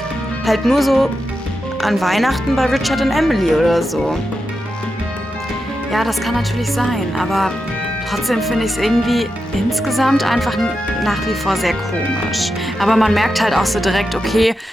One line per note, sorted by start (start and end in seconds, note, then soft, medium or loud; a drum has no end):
0.00 0.11 A#4 medium
0.00 0.11 D5 medium
0.10 0.90 C2 medium
0.10 0.39 A#3 medium
0.10 0.39 A#4 medium
0.10 0.29 A#4 medium
0.10 0.29 D#5 loud
0.10 0.39 A#5 medium
0.10 high bongo soft
0.10 low bongo medium
0.10 high conga medium
0.10 high timbale loud
0.10 short guiro medium
0.10 claves medium
0.27 0.44 C5 medium
0.27 0.45 D#5 loud
0.27 high conga medium
0.27 short guiro medium
0.44 0.73 D#3 medium
0.44 0.73 D#4 medium
0.44 0.62 C5 medium
0.44 0.73 D#5 medium
0.44 high bongo medium
0.44 high conga soft
0.44 high timbale medium
0.44 long guiro medium
0.48 0.62 D#5 loud
0.62 0.94 A#4 medium
0.62 0.94 D5 medium
0.62 high bongo soft
0.62 high conga soft
0.78 0.93 G3 medium
0.78 0.93 G4 medium
0.78 0.93 G5 medium
0.78 high bongo medium
0.78 high conga medium
0.78 high timbale medium
0.78 short guiro medium
0.78 claves medium
0.95 1.27 C2 loud
0.95 1.23 A#3 medium
0.95 1.24 A#4 medium
0.95 1.24 A#5 medium
0.95 high bongo soft
0.95 high conga medium
0.95 high timbale medium
0.95 short guiro medium
1.12 high bongo medium
1.12 high conga soft
1.12 long guiro medium
1.28 1.45 D#2 medium
1.28 1.57 G3 medium
1.28 1.57 G4 medium
1.28 1.57 G5 medium
1.28 high bongo soft
1.28 high conga soft
1.28 high timbale loud
1.28 claves medium
1.46 2.25 F2 medium
1.46 high bongo soft
1.46 low bongo medium
1.46 high conga medium
1.46 high timbale medium
1.46 short guiro medium
1.62 1.90 C4 medium
1.62 1.91 C5 medium
1.62 1.91 C6 medium
1.62 short guiro medium
1.79 high bongo medium
1.79 high conga soft
1.79 high timbale medium
1.79 long guiro medium
1.79 claves medium
1.96 2.24 D#3 medium
1.96 2.25 D#4 medium
1.96 2.25 D#5 medium
1.96 high bongo soft
1.96 high conga soft
1.96 high timbale medium
2.13 high bongo medium
2.13 high conga loud
2.13 short guiro medium
2.29 2.77 C2 medium
2.29 2.58 A3 medium
2.29 2.46 A4 medium
2.29 2.58 A4 medium
2.29 2.46 C5 medium
2.29 2.59 A5 medium
2.29 high bongo soft
2.29 high conga soft
2.29 low conga medium
2.29 high timbale medium
2.29 short guiro medium
2.29 claves medium
2.47 2.64 A4 medium
2.47 2.63 D5 loud
2.47 high bongo medium
2.47 high conga soft
2.47 low conga medium
2.47 long guiro medium
2.63 2.78 D#3 medium
2.63 2.78 D#4 medium
2.63 2.73 C5 medium
2.63 2.78 D#5 medium
2.63 2.73 D#5 medium
2.63 high bongo soft
2.63 high conga soft
2.63 high timbale medium
2.80 3.59 A#1 medium
2.80 3.08 C4 medium
2.80 3.09 C5 medium
2.80 3.13 C5 medium
2.80 3.13 F5 loud
2.80 3.09 C6 medium
2.80 high bongo soft
2.80 low bongo medium
2.80 high conga medium
2.80 high timbale medium
2.80 low timbale medium
2.80 short guiro medium
2.80 claves medium
2.98 high conga medium
2.98 short guiro medium
3.14 3.42 D3 medium
3.14 3.42 D4 medium
3.14 3.32 A#4 medium
3.14 3.43 D5 medium
3.14 3.32 D5 medium
3.14 high bongo medium
3.14 high conga soft
3.14 high timbale medium
3.14 long guiro medium
3.31 3.63 G4 medium
3.31 3.64 A#4 medium
3.31 high bongo soft
3.31 high conga soft
3.47 3.63 F3 medium
3.47 3.63 F4 medium
3.47 3.63 F5 medium
3.47 high bongo medium
3.47 high conga loud
3.47 high timbale loud
3.47 short guiro medium
3.47 claves medium
3.64 3.96 A#2 loud
3.64 3.93 G#3 medium
3.64 3.94 G#4 medium
3.64 3.94 G#5 medium
3.64 high bongo medium
3.64 high conga medium
3.64 short guiro medium
3.81 high bongo loud
3.81 high conga soft
3.81 high timbale medium
3.81 long guiro medium
3.98 4.14 A#2 medium
3.98 4.27 F3 medium
3.98 4.27 F4 medium
3.98 4.27 F5 medium
3.98 low bongo medium
3.98 high conga soft
3.98 claves medium
4.15 4.94 G#2 medium
4.15 high conga medium
4.15 low timbale loud
4.15 short guiro medium
4.32 4.46 G#3 medium
4.32 4.47 G#4 medium
4.32 4.46 G#5 medium
4.32 low bongo loud
4.32 low timbale medium
4.32 short guiro medium
4.49 4.65 G4 medium
4.49 4.65 A#4 medium
4.49 high bongo medium
4.49 high conga soft
4.49 high timbale loud
4.49 long guiro medium
4.49 claves medium
4.65 4.93 G#3 medium
4.65 4.93 G#4 medium
4.65 5.00 G#4 medium
4.65 4.99 C5 medium
4.65 4.93 G5 medium
4.65 high conga soft
4.65 high timbale medium
4.83 high bongo medium
4.83 high conga loud
4.83 high timbale medium
4.83 low timbale medium
4.83 short guiro medium
4.98 5.46 D#2 medium
4.98 5.27 G#3 medium
4.98 5.27 G4 medium
4.98 5.27 G#4 medium
4.98 5.32 C5 medium
4.98 5.31 D#5 loud
4.98 high conga soft
4.98 low conga medium
4.98 high timbale medium
4.98 short guiro medium
4.98 claves medium
5.16 high bongo medium
5.16 high conga soft
5.16 low conga medium
5.16 long guiro medium
5.33 5.61 G#3 medium
5.33 5.61 G#4 medium
5.33 5.65 G#4 medium
5.33 5.65 C5 medium
5.33 5.61 G5 medium
5.33 high conga soft
5.33 high timbale medium
5.49 6.28 C#2 medium
5.49 high bongo medium
5.49 low bongo medium
5.49 high conga medium
5.49 high timbale medium
5.49 low timbale medium
5.49 short guiro medium
5.49 claves medium
5.67 5.81 C#3 medium
5.67 5.81 C#4 medium
5.67 5.83 G#4 medium
5.67 5.83 C5 medium
5.67 5.81 C#5 medium
5.67 high conga medium
5.67 short guiro medium
5.83 6.11 C#3 medium
5.83 6.11 C#4 medium
5.83 6.00 G#4 medium
5.83 6.12 C#5 medium
5.83 6.00 C#5 medium
5.83 high bongo medium
5.83 high conga soft
5.83 high timbale medium
5.83 long guiro medium
6.01 6.65 A#4 medium
6.01 6.65 C#5 medium
6.01 high bongo soft
6.01 high conga soft
6.01 high timbale medium
6.16 6.31 F3 medium
6.16 6.31 F4 medium
6.16 6.31 G#4 medium
6.16 high bongo medium
6.16 high conga loud
6.16 high timbale medium
6.16 low timbale medium
6.16 short guiro medium
6.16 claves medium
6.33 6.80 G#1 loud
6.33 6.61 F3 medium
6.33 6.62 F4 medium
6.33 6.62 G#4 medium
6.33 high conga soft
6.33 high timbale medium
6.33 short guiro medium
6.50 high bongo medium
6.50 high conga soft
6.50 long guiro medium
6.67 6.81 C#3 medium
6.67 6.81 C#4 medium
6.67 6.81 C#5 medium
6.67 high bongo soft
6.67 high conga soft
6.67 high timbale medium
6.67 claves medium
6.84 7.63 D#2 medium
6.84 6.98 F3 medium
6.84 6.98 F4 medium
6.84 6.99 G#4 medium
6.84 high bongo medium
6.84 low bongo medium
6.84 high conga medium
6.84 high timbale medium
6.84 low timbale medium
6.84 short guiro medium
6.99 7.28 D#3 medium
6.99 7.28 D#4 medium
6.99 7.28 D#5 medium
6.99 high bongo soft
6.99 high conga medium
6.99 short guiro medium
7.17 7.34 A#4 medium
7.17 7.34 D5 medium
7.17 high bongo medium
7.17 high conga soft
7.17 high timbale medium
7.17 long guiro medium
7.17 claves medium
7.34 7.62 G3 medium
7.34 7.62 G4 medium
7.34 7.62 A#4 medium
7.34 7.69 C5 medium
7.34 7.68 D#5 loud
7.34 high conga soft
7.34 high timbale medium
7.51 high bongo medium
7.51 high conga loud
7.51 high timbale medium
7.51 low timbale medium
7.51 short guiro medium
7.68 8.15 A#1 medium
7.68 7.96 G3 medium
7.68 7.96 G4 medium
7.68 7.96 A#4 medium
7.68 8.00 D#5 medium
7.68 8.00 G5 loud
7.68 high conga soft
7.68 low conga medium
7.68 high timbale loud
7.68 short guiro medium
7.68 claves medium
7.85 high bongo medium
7.85 high conga soft
7.85 low conga medium
7.85 long guiro medium
8.01 8.30 G3 medium
8.01 8.30 G4 medium
8.01 8.30 A#4 medium
8.01 8.34 C5 medium
8.01 8.34 D#5 medium
8.01 high conga soft
8.01 high timbale medium
8.17 8.97 A#1 medium
8.17 high bongo medium
8.17 low bongo medium
8.17 high conga medium
8.17 high timbale loud
8.17 low timbale medium
8.17 short guiro medium
8.17 claves medium
8.35 8.49 D#3 medium
8.35 8.49 D#4 medium
8.35 8.52 C5 medium
8.35 8.50 D#5 medium
8.35 8.52 D#5 medium
8.35 high conga medium
8.35 short guiro medium
8.52 8.80 D#3 medium
8.52 8.80 D#4 medium
8.52 8.62 C5 medium
8.52 8.80 D#5 medium
8.52 8.62 F5 medium
8.52 high bongo medium
8.52 high conga soft
8.52 high timbale medium
8.52 long guiro medium
8.69 9.33 D5 medium
8.69 9.33 F5 medium
8.69 high bongo soft
8.69 high timbale medium
8.85 8.99 G#3 medium
8.85 8.99 G#4 medium
8.85 9.00 A#4 medium
8.85 high bongo medium
8.85 high conga loud
8.85 high timbale loud
8.85 low timbale medium
8.85 short guiro medium
8.85 claves medium
9.02 9.49 F2 loud
9.02 9.30 G#3 medium
9.02 9.31 G#4 medium
9.02 9.31 A#4 medium
9.02 high conga soft
9.02 high timbale medium
9.02 short guiro medium
9.19 high bongo medium
9.19 long guiro medium
9.35 9.50 D#3 medium
9.35 9.50 D#4 medium
9.35 9.50 D#5 medium
9.35 high bongo soft
9.35 high conga soft
9.35 high timbale medium
9.35 claves medium
9.52 10.32 G#2 medium
9.52 9.66 G#3 medium
9.52 9.67 G#4 medium
9.52 9.67 A#4 medium
9.52 high bongo medium
9.52 low bongo medium
9.52 high conga medium
9.52 high timbale medium
9.52 low timbale medium
9.52 short guiro medium
9.69 9.97 D#3 medium
9.69 9.98 D#4 medium
9.69 9.98 D#5 medium
9.69 high bongo soft
9.69 high conga medium
9.69 short guiro medium
9.86 10.04 G#4 medium
9.86 10.04 D5 medium
9.86 high bongo medium
9.86 high conga soft
9.86 high timbale loud
9.86 long guiro medium
9.86 claves medium
10.03 10.31 G#3 medium
10.03 10.31 G#4 medium
10.03 10.32 C5 medium
10.03 10.36 C5 medium
10.03 10.36 D#5 loud
10.03 high conga soft
10.03 high timbale medium
10.20 high bongo medium
10.20 high conga loud
10.20 high timbale medium
10.20 low timbale medium
10.20 short guiro medium
10.37 10.84 D#2 loud
10.37 10.65 G#3 medium
10.37 10.65 G#4 medium
10.37 10.65 C5 medium
10.37 10.54 C5 medium
10.37 10.54 D#5 medium
10.37 high conga soft
10.37 low conga medium
10.37 high timbale medium
10.37 short guiro medium
10.37 claves medium
10.54 10.71 C5 medium
10.54 10.72 F5 loud
10.54 high bongo medium
10.54 high conga soft
10.54 low conga medium
10.54 long guiro medium
10.70 10.98 G#3 medium
10.70 10.99 G#4 medium
10.70 10.99 C5 medium
10.70 11.04 G#5 loud
10.70 high conga soft
10.70 high timbale medium
10.75 11.04 F5 medium
10.88 11.66 C2 medium
10.88 high bongo medium
10.88 low bongo medium
10.88 high conga medium
10.88 high timbale loud
10.88 low timbale medium
10.88 short guiro medium
10.88 claves medium
11.05 11.19 D#3 medium
11.05 11.19 D#4 medium
11.05 11.53 C5 medium
11.05 11.19 D#5 medium
11.05 11.53 D#5 loud
11.05 high conga medium
11.05 short guiro medium
11.21 11.49 D#3 medium
11.21 11.49 D#4 medium
11.21 11.50 D#5 medium
11.21 high bongo medium
11.21 high conga soft
11.21 high timbale medium
11.21 long guiro medium
11.38 high bongo soft
11.38 high conga soft
11.38 high timbale medium
11.55 11.69 G3 medium
11.55 11.69 G4 medium
11.55 11.69 A#4 medium
11.55 11.87 C5 medium
11.55 11.87 F5 loud
11.55 high bongo medium
11.55 high conga loud
11.55 high timbale loud
11.55 low timbale medium
11.55 short guiro medium
11.55 claves medium
11.71 12.19 G2 medium
11.71 11.99 G3 medium
11.71 12.00 G4 medium
11.71 12.00 A#4 medium
11.71 high conga soft
11.71 high timbale medium
11.71 short guiro medium
11.89 12.37 D#5 medium
11.89 12.37 G5 loud
11.89 high bongo medium
11.89 high conga soft
11.89 long guiro medium
12.05 12.19 D#3 medium
12.05 12.19 D#4 medium
12.05 12.20 D#5 medium
12.05 high bongo soft
12.05 high conga soft
12.05 high timbale medium
12.05 claves medium
12.22 13.01 F2 loud
12.22 12.36 G3 medium
12.22 12.36 G4 medium
12.22 12.36 A#4 medium
12.22 high bongo medium
12.22 low bongo medium
12.22 high conga medium
12.22 high timbale medium
12.22 low timbale medium
12.22 short guiro medium
12.39 12.67 F3 medium
12.39 12.67 F4 medium
12.39 12.67 F5 loud
12.39 high bongo soft
12.39 high conga medium
12.39 short guiro medium
12.55 12.73 F4 medium
12.55 12.73 A4 medium
12.55 high bongo medium
12.55 high conga soft
12.55 high timbale loud
12.55 long guiro medium
12.55 claves medium
12.73 13.01 A3 medium
12.73 13.01 A4 medium
12.73 13.05 A4 medium
12.73 13.01 C5 medium
12.73 13.05 C5 medium
12.73 high timbale medium
12.89 high bongo medium
12.89 high conga loud
12.89 high timbale medium
12.89 low timbale medium
12.89 short guiro medium
13.06 13.54 F2 loud
13.06 13.35 A3 medium
13.06 13.35 A4 medium
13.06 13.35 C5 medium
13.06 13.39 C5 medium
13.06 13.39 D#5 loud
13.06 high conga soft
13.06 low conga medium
13.06 high timbale medium
13.06 short guiro medium
13.06 claves medium
13.23 high bongo medium
13.23 high conga soft
13.23 long guiro medium
13.39 13.68 A3 medium
13.39 13.68 A4 medium
13.39 13.68 C5 medium
13.39 13.57 C5 medium
13.39 13.57 D#5 medium
13.39 high conga soft
13.39 high timbale medium
13.56 14.35 A#1 medium
13.56 13.66 A4 medium
13.56 13.66 C5 medium
13.56 high bongo medium
13.56 low bongo medium
13.56 high conga medium
13.56 high timbale loud
13.56 low timbale medium
13.56 short guiro medium
13.56 claves medium
13.74 13.88 F3 loud
13.74 13.88 F4 loud
13.74 14.46 A#4 medium
13.74 14.46 D5 loud
13.74 13.88 F5 medium
13.74 high conga medium
13.74 short guiro medium
13.90 14.18 F3 medium
13.90 14.18 F4 medium
13.90 14.18 F5 medium
13.90 high bongo medium
13.90 high conga soft
13.90 high timbale medium
13.90 long guiro medium
14.07 high bongo soft
14.07 high conga soft
14.07 high timbale medium
14.23 14.38 G#3 medium
14.23 14.38 G#4 medium
14.23 14.38 A#4 medium
14.23 high bongo medium
14.23 high conga loud
14.23 high timbale medium
14.23 short guiro medium
14.23 claves medium
14.35 high timbale medium
14.40 14.46 F2 loud
14.40 14.46 G#3 medium
14.40 14.46 G#4 medium
14.40 14.46 A#4 medium
14.40 high conga soft
14.40 short guiro medium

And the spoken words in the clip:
Halt nur so an Weihnachten bei Richard und Emily oder so. Ja, das kann natürlich sein, aber trotzdem finde ich es irgendwie insgesamt einfach nach wie vor sehr komisch. Aber man merkt halt auch so direkt, okay,